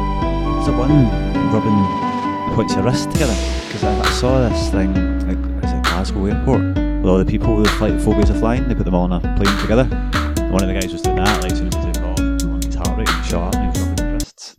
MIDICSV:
0, 0, Header, 1, 9, 480
1, 0, Start_track
1, 0, Key_signature, 2, "minor"
1, 0, Tempo, 451128
1, 1430, Time_signature, 4, 2, 24, 8
1, 15147, End_track
2, 0, Start_track
2, 0, Title_t, "Flute"
2, 0, Program_c, 0, 73
2, 0, Note_on_c, 0, 83, 117
2, 426, Note_off_c, 0, 83, 0
2, 476, Note_on_c, 0, 85, 89
2, 925, Note_off_c, 0, 85, 0
2, 1430, Note_on_c, 0, 83, 122
2, 3308, Note_off_c, 0, 83, 0
2, 15147, End_track
3, 0, Start_track
3, 0, Title_t, "String section"
3, 0, Program_c, 1, 48
3, 0, Note_on_c, 1, 50, 78
3, 0, Note_on_c, 1, 71, 72
3, 0, Note_on_c, 1, 79, 90
3, 3309, Note_off_c, 1, 71, 0
3, 3312, Note_off_c, 1, 50, 0
3, 3312, Note_off_c, 1, 79, 0
3, 15147, End_track
4, 0, Start_track
4, 0, Title_t, "Nylon-string guitar"
4, 0, Program_c, 2, 24
4, 0, Note_on_c, 2, 62, 89
4, 188, Note_off_c, 2, 62, 0
4, 232, Note_on_c, 2, 64, 76
4, 682, Note_off_c, 2, 64, 0
4, 711, Note_on_c, 2, 62, 79
4, 892, Note_off_c, 2, 62, 0
4, 949, Note_on_c, 2, 64, 74
4, 1130, Note_off_c, 2, 64, 0
4, 1191, Note_on_c, 2, 62, 76
4, 1371, Note_off_c, 2, 62, 0
4, 1431, Note_on_c, 2, 61, 97
4, 2108, Note_off_c, 2, 61, 0
4, 2148, Note_on_c, 2, 59, 73
4, 2330, Note_off_c, 2, 59, 0
4, 2390, Note_on_c, 2, 62, 65
4, 2842, Note_off_c, 2, 62, 0
4, 2869, Note_on_c, 2, 59, 81
4, 3050, Note_off_c, 2, 59, 0
4, 3113, Note_on_c, 2, 62, 82
4, 3293, Note_off_c, 2, 62, 0
4, 3351, Note_on_c, 2, 64, 107
4, 4028, Note_off_c, 2, 64, 0
4, 4070, Note_on_c, 2, 66, 75
4, 4521, Note_off_c, 2, 66, 0
4, 4548, Note_on_c, 2, 62, 81
4, 4730, Note_off_c, 2, 62, 0
4, 4791, Note_on_c, 2, 64, 85
4, 4971, Note_off_c, 2, 64, 0
4, 5031, Note_on_c, 2, 62, 81
4, 5211, Note_off_c, 2, 62, 0
4, 5270, Note_on_c, 2, 61, 104
4, 5947, Note_off_c, 2, 61, 0
4, 5991, Note_on_c, 2, 59, 82
4, 6442, Note_off_c, 2, 59, 0
4, 6471, Note_on_c, 2, 57, 68
4, 6651, Note_off_c, 2, 57, 0
4, 6711, Note_on_c, 2, 59, 80
4, 6892, Note_off_c, 2, 59, 0
4, 6950, Note_on_c, 2, 61, 81
4, 7131, Note_off_c, 2, 61, 0
4, 7192, Note_on_c, 2, 62, 93
4, 7869, Note_off_c, 2, 62, 0
4, 7913, Note_on_c, 2, 64, 76
4, 8363, Note_off_c, 2, 64, 0
4, 8391, Note_on_c, 2, 62, 81
4, 8571, Note_off_c, 2, 62, 0
4, 8630, Note_on_c, 2, 64, 75
4, 8811, Note_off_c, 2, 64, 0
4, 8871, Note_on_c, 2, 62, 76
4, 9052, Note_off_c, 2, 62, 0
4, 9111, Note_on_c, 2, 61, 98
4, 9788, Note_off_c, 2, 61, 0
4, 9829, Note_on_c, 2, 59, 75
4, 10010, Note_off_c, 2, 59, 0
4, 10071, Note_on_c, 2, 62, 70
4, 10522, Note_off_c, 2, 62, 0
4, 10548, Note_on_c, 2, 59, 78
4, 10730, Note_off_c, 2, 59, 0
4, 10792, Note_on_c, 2, 62, 83
4, 10972, Note_off_c, 2, 62, 0
4, 11029, Note_on_c, 2, 64, 100
4, 11707, Note_off_c, 2, 64, 0
4, 11751, Note_on_c, 2, 66, 81
4, 12202, Note_off_c, 2, 66, 0
4, 12230, Note_on_c, 2, 62, 86
4, 12411, Note_off_c, 2, 62, 0
4, 12469, Note_on_c, 2, 64, 77
4, 12650, Note_off_c, 2, 64, 0
4, 12711, Note_on_c, 2, 62, 83
4, 12892, Note_off_c, 2, 62, 0
4, 12951, Note_on_c, 2, 61, 99
4, 13628, Note_off_c, 2, 61, 0
4, 13670, Note_on_c, 2, 59, 74
4, 14121, Note_off_c, 2, 59, 0
4, 14150, Note_on_c, 2, 57, 73
4, 14331, Note_off_c, 2, 57, 0
4, 14389, Note_on_c, 2, 59, 83
4, 14570, Note_off_c, 2, 59, 0
4, 14632, Note_on_c, 2, 61, 87
4, 14812, Note_off_c, 2, 61, 0
4, 14871, Note_on_c, 2, 62, 100
4, 15147, Note_off_c, 2, 62, 0
4, 15147, End_track
5, 0, Start_track
5, 0, Title_t, "Grand piano"
5, 0, Program_c, 3, 0
5, 0, Control_c, 3, 64, 127
5, 0, Note_on_c, 3, 43, 94
5, 0, Note_on_c, 3, 50, 77
5, 0, Note_on_c, 3, 55, 82
5, 228, Note_on_c, 3, 59, 91
5, 468, Note_on_c, 3, 62, 94
5, 693, Note_off_c, 3, 59, 0
5, 709, Note_on_c, 3, 59, 84
5, 710, Note_off_c, 3, 43, 0
5, 933, Note_off_c, 3, 55, 0
5, 949, Note_on_c, 3, 55, 90
5, 950, Note_off_c, 3, 50, 0
5, 1190, Note_on_c, 3, 50, 77
5, 1430, Note_on_c, 3, 43, 92
5, 1654, Note_off_c, 3, 50, 0
5, 1669, Note_off_c, 3, 62, 0
5, 1670, Note_on_c, 3, 50, 78
5, 1894, Note_off_c, 3, 55, 0
5, 1910, Note_off_c, 3, 59, 0
5, 1910, Note_on_c, 3, 55, 85
5, 2150, Note_on_c, 3, 59, 85
5, 2390, Note_on_c, 3, 62, 96
5, 2615, Note_off_c, 3, 59, 0
5, 2630, Note_off_c, 3, 43, 0
5, 2631, Note_on_c, 3, 59, 84
5, 2856, Note_off_c, 3, 55, 0
5, 2870, Note_off_c, 3, 50, 0
5, 2872, Note_on_c, 3, 55, 88
5, 3111, Note_on_c, 3, 50, 82
5, 3350, Note_off_c, 3, 62, 0
5, 3351, Note_off_c, 3, 50, 0
5, 3351, Note_off_c, 3, 55, 0
5, 3351, Note_off_c, 3, 59, 0
5, 3364, Control_c, 3, 64, 0
5, 15147, End_track
6, 0, Start_track
6, 0, Title_t, "808-style bass"
6, 0, Program_c, 4, 38
6, 0, Note_on_c, 4, 31, 112
6, 202, Note_off_c, 4, 31, 0
6, 231, Note_on_c, 4, 31, 104
6, 691, Note_off_c, 4, 31, 0
6, 710, Note_on_c, 4, 31, 101
6, 941, Note_off_c, 4, 31, 0
6, 951, Note_on_c, 4, 31, 103
6, 1066, Note_off_c, 4, 31, 0
6, 1070, Note_on_c, 4, 31, 99
6, 1416, Note_off_c, 4, 31, 0
6, 3351, Note_on_c, 4, 35, 116
6, 3811, Note_off_c, 4, 35, 0
6, 4070, Note_on_c, 4, 35, 104
6, 4531, Note_off_c, 4, 35, 0
6, 4551, Note_on_c, 4, 35, 106
6, 4781, Note_off_c, 4, 35, 0
6, 4790, Note_on_c, 4, 38, 102
6, 4905, Note_off_c, 4, 38, 0
6, 4911, Note_on_c, 4, 35, 105
6, 5256, Note_off_c, 4, 35, 0
6, 5270, Note_on_c, 4, 35, 117
6, 5961, Note_off_c, 4, 35, 0
6, 5990, Note_on_c, 4, 35, 102
6, 6681, Note_off_c, 4, 35, 0
6, 6710, Note_on_c, 4, 35, 105
6, 6941, Note_off_c, 4, 35, 0
6, 6949, Note_on_c, 4, 42, 100
6, 7180, Note_off_c, 4, 42, 0
6, 7190, Note_on_c, 4, 31, 113
6, 7881, Note_off_c, 4, 31, 0
6, 7910, Note_on_c, 4, 31, 109
6, 8371, Note_off_c, 4, 31, 0
6, 8390, Note_on_c, 4, 31, 104
6, 8621, Note_off_c, 4, 31, 0
6, 8630, Note_on_c, 4, 31, 102
6, 9091, Note_off_c, 4, 31, 0
6, 9109, Note_on_c, 4, 31, 114
6, 9801, Note_off_c, 4, 31, 0
6, 9830, Note_on_c, 4, 31, 109
6, 10291, Note_off_c, 4, 31, 0
6, 10310, Note_on_c, 4, 31, 104
6, 10540, Note_off_c, 4, 31, 0
6, 10550, Note_on_c, 4, 31, 106
6, 10781, Note_off_c, 4, 31, 0
6, 10790, Note_on_c, 4, 38, 100
6, 11020, Note_off_c, 4, 38, 0
6, 11030, Note_on_c, 4, 33, 108
6, 11491, Note_off_c, 4, 33, 0
6, 11750, Note_on_c, 4, 33, 104
6, 12211, Note_off_c, 4, 33, 0
6, 12230, Note_on_c, 4, 33, 100
6, 12461, Note_off_c, 4, 33, 0
6, 12470, Note_on_c, 4, 37, 107
6, 12585, Note_off_c, 4, 37, 0
6, 12591, Note_on_c, 4, 33, 105
6, 12936, Note_off_c, 4, 33, 0
6, 12951, Note_on_c, 4, 33, 116
6, 13642, Note_off_c, 4, 33, 0
6, 13671, Note_on_c, 4, 33, 104
6, 14362, Note_off_c, 4, 33, 0
6, 14391, Note_on_c, 4, 33, 107
6, 14621, Note_off_c, 4, 33, 0
6, 14632, Note_on_c, 4, 40, 101
6, 14862, Note_off_c, 4, 40, 0
6, 14871, Note_on_c, 4, 28, 113
6, 15147, Note_off_c, 4, 28, 0
6, 15147, End_track
7, 0, Start_track
7, 0, Title_t, "Downlifter"
7, 0, Program_c, 5, 103
7, 3351, Note_on_c, 5, 60, 84
7, 7191, Note_off_c, 5, 60, 0
7, 15147, End_track
8, 0, Start_track
8, 0, Title_t, "Riser"
8, 0, Program_c, 6, 103
8, 0, Note_on_c, 6, 60, 82
8, 2390, Note_off_c, 6, 60, 0
8, 15147, End_track
9, 0, Start_track
9, 0, Title_t, "Drums"
9, 3351, Note_on_c, 9, 49, 94
9, 3457, Note_off_c, 9, 49, 0
9, 4310, Note_on_c, 9, 39, 119
9, 4416, Note_off_c, 9, 39, 0
9, 6230, Note_on_c, 9, 39, 124
9, 6337, Note_off_c, 9, 39, 0
9, 8150, Note_on_c, 9, 39, 121
9, 8257, Note_off_c, 9, 39, 0
9, 8750, Note_on_c, 9, 36, 96
9, 8856, Note_off_c, 9, 36, 0
9, 10070, Note_on_c, 9, 39, 120
9, 10176, Note_off_c, 9, 39, 0
9, 10189, Note_on_c, 9, 39, 71
9, 10296, Note_off_c, 9, 39, 0
9, 10790, Note_on_c, 9, 39, 83
9, 10896, Note_off_c, 9, 39, 0
9, 11030, Note_on_c, 9, 42, 72
9, 11136, Note_off_c, 9, 42, 0
9, 11269, Note_on_c, 9, 42, 81
9, 11375, Note_off_c, 9, 42, 0
9, 11508, Note_on_c, 9, 42, 81
9, 11615, Note_off_c, 9, 42, 0
9, 11750, Note_on_c, 9, 42, 78
9, 11857, Note_off_c, 9, 42, 0
9, 11990, Note_on_c, 9, 42, 67
9, 11991, Note_on_c, 9, 39, 119
9, 12070, Note_off_c, 9, 42, 0
9, 12070, Note_on_c, 9, 42, 63
9, 12097, Note_off_c, 9, 39, 0
9, 12150, Note_off_c, 9, 42, 0
9, 12150, Note_on_c, 9, 42, 63
9, 12230, Note_off_c, 9, 42, 0
9, 12230, Note_on_c, 9, 42, 69
9, 12337, Note_off_c, 9, 42, 0
9, 12472, Note_on_c, 9, 42, 76
9, 12578, Note_off_c, 9, 42, 0
9, 12708, Note_on_c, 9, 42, 79
9, 12814, Note_off_c, 9, 42, 0
9, 12951, Note_on_c, 9, 42, 69
9, 13057, Note_off_c, 9, 42, 0
9, 13190, Note_on_c, 9, 42, 79
9, 13296, Note_off_c, 9, 42, 0
9, 13429, Note_on_c, 9, 42, 81
9, 13536, Note_off_c, 9, 42, 0
9, 13671, Note_on_c, 9, 42, 80
9, 13778, Note_off_c, 9, 42, 0
9, 13907, Note_on_c, 9, 42, 75
9, 13912, Note_on_c, 9, 39, 124
9, 14014, Note_off_c, 9, 42, 0
9, 14018, Note_off_c, 9, 39, 0
9, 14152, Note_on_c, 9, 42, 70
9, 14258, Note_off_c, 9, 42, 0
9, 14393, Note_on_c, 9, 42, 76
9, 14499, Note_off_c, 9, 42, 0
9, 14628, Note_on_c, 9, 46, 82
9, 14735, Note_off_c, 9, 46, 0
9, 14871, Note_on_c, 9, 42, 71
9, 14977, Note_off_c, 9, 42, 0
9, 15110, Note_on_c, 9, 42, 80
9, 15147, Note_off_c, 9, 42, 0
9, 15147, End_track
0, 0, End_of_file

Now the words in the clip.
Is there one rubbing points your wrist together? Because I, I, saw this thing at, is it Glasgow Airport with all the people with flight phobias of flying. They put them all on a plane together. And one of the guys was doing that, like as soon as he took off, he was wanting his heart rate and it shot up and he was rubbing his wrists.